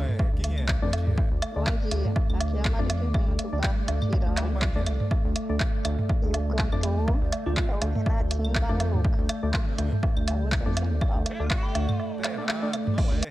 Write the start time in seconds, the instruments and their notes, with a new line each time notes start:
Already playing: ambient pad A3 A4 D5 D6
0.08 mid tom
0.19 kick, low woodblock
0.33 analog synth bass D2
0.44 closed hi-hat, low woodblock
0.57 analog synth bass C2, claves
0.68 kick, clap, low woodblock
0.82 analog synth bass F2, synth stab A3 D4 D5
0.93 closed hi-hat, low woodblock
1.07 analog synth bass D2, mid tom
1.18 kick, low woodblock
1.31 analog synth bass D2
1.42 closed hi-hat, claves, low woodblock
1.56 analog synth bass D2, synth stab A3 D4 D5
1.67 kick, clap, low woodblock
1.91 analog synth bass D2, closed hi-hat, low woodblock
2.05 mid tom
2.16 kick, low woodblock
2.30 analog synth bass D2, claves
2.40 closed hi-hat, low woodblock
2.54 analog synth bass C2
2.65 kick, clap, low woodblock
2.79 analog synth bass F2, synth stab A3 D4 D5
2.90 closed hi-hat, low woodblock
3.03 analog synth bass D2
3.14 kick, claves, low woodblock
3.28 analog synth bass D2
3.39 closed hi-hat, low woodblock
3.52 analog synth bass D2, synth stab A3 D4 D5
3.63 kick, clap, low woodblock
3.88 analog synth bass D2, closed hi-hat, low woodblock
4.02 mid tom, claves
4.13 kick, low woodblock
4.26 analog synth bass D2
4.37 clap, closed hi-hat, low woodblock
4.51 analog synth bass C2
4.62 kick, clap, low woodblock
4.75 analog synth bass F2, synth stab A3 D4 D5
4.86 analog synth bass C2, closed hi-hat, claves, low woodblock
5.00 mid tom
5.11 kick, low woodblock
5.25 analog synth bass D2
5.36 closed hi-hat, low woodblock
5.49 analog synth bass D2, synth stab A3 D4 D5, ambient pad G6
5.60 kick, clap, low woodblock
5.85 analog synth bass D2, closed hi-hat, claves, low woodblock
5.98 mid tom
6.09 kick, low woodblock
6.23 analog synth bass D2
6.34 closed hi-hat, low woodblock
6.48 analog synth bass C2
6.59 kick, clap, low woodblock
6.72 analog synth bass F2, synth stab A3 D4 D5, claves
6.83 closed hi-hat, low woodblock
6.97 analog synth bass D2
7.08 kick, low woodblock
7.22 analog synth bass D2
7.32 closed hi-hat, low woodblock
7.46 analog synth bass D2, synth stab A3 D4 D5, fm electric piano F4
7.57 kick, clap, claves, low woodblock
7.82 analog synth bass D2, closed hi-hat, low woodblock
7.95 mid tom
8.06 kick, low woodblock
8.20 analog synth bass D2
8.31 closed hi-hat, low woodblock
8.45 analog synth bass C2, claves
8.55 kick, clap, low woodblock
8.69 analog synth bass F2, synth stab A3 D4 D5
8.80 closed hi-hat, low woodblock
8.94 analog synth bass D2, mid tom
9.04 kick, low woodblock
9.18 analog synth bass D2
9.29 closed hi-hat, claves, low woodblock
9.43 analog synth bass D2, synth stab A3 D4 D5
9.54 kick, clap, low woodblock
9.78 analog synth bass D2, closed hi-hat, low woodblock
9.92 mid tom
10.03 kick, low woodblock
10.17 analog synth bass D2, claves
10.28 closed hi-hat, low woodblock
10.41 analog synth bass C2
10.52 kick, clap, low woodblock
10.66 analog synth bass F2, synth stab A3 D4 D5
10.77 closed hi-hat, low woodblock
10.90 analog synth bass D2
11.01 kick, claves, low woodblock
11.15 analog synth bass D2
11.26 closed hi-hat, low woodblock
11.40 analog synth bass D2, synth stab A3 D4 D5
11.50 kick, clap, low woodblock
11.75 analog synth bass D2, closed hi-hat, low woodblock
11.89 mid tom, claves
12.00 low woodblock
12.24 clap, closed hi-hat, low woodblock
12.38 synth stab A3 D4 D5
12.49 clap, low woodblock
12.62 synth stab A3 D4 D5
12.73 closed hi-hat, claves, low woodblock
12.87 mid tom
12.98 kick, crash, low woodblock
13.12 analog synth bass D2